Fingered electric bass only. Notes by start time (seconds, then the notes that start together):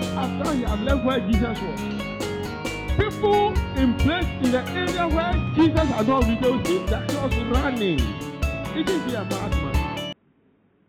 0.11 F#2
0.44 A#1
0.67 C#2
1.00 D#2
1.33 G#1
1.78 C#2
2.01 G#1
2.23 F#1
2.45 D#2
2.67 G#1
3.23 G#1
3.44 F1
3.56 F#1
3.78 F#1
4.22 F#1
4.56 F#2
4.88 A#1
5.11 C#2
5.43 F#1
5.77 D2
5.98 D3
6.21 D2
6.32 A1
6.42 C#2
6.64 D2
7.21 A1
7.54 D3
7.99 D2
8.20 D3
8.43 D2
8.53 A1
8.65 C#2
8.86 D2
9.40 A1
9.74 D2